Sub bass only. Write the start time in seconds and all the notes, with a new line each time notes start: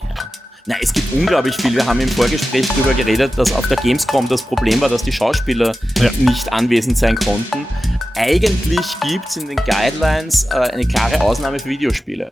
0.02 D#1
0.83 D#1
0.96 D#1
1.14 D#1
1.90 D#1
2.21 D#1
2.70 D#1
2.84 F1
3.33 F1
3.46 F1
3.64 F1
5.02 F1
5.82 F1
5.96 F1
6.14 F1
6.90 F1
7.21 F1
7.70 F1
7.84 A#1
8.33 A#1
8.46 A#1
8.64 A#1
10.03 A#1
10.82 A#1
10.96 A#1
11.14 A#1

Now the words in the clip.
Ja. Na, es gibt unglaublich viel. Wir haben im Vorgespräch drüber geredet, dass auf der Gamescom das Problem war, dass die Schauspieler ja. nicht anwesend sein konnten. Eigentlich gibt's in den Guidelines äh, eine klare Ausnahme für Videospiele.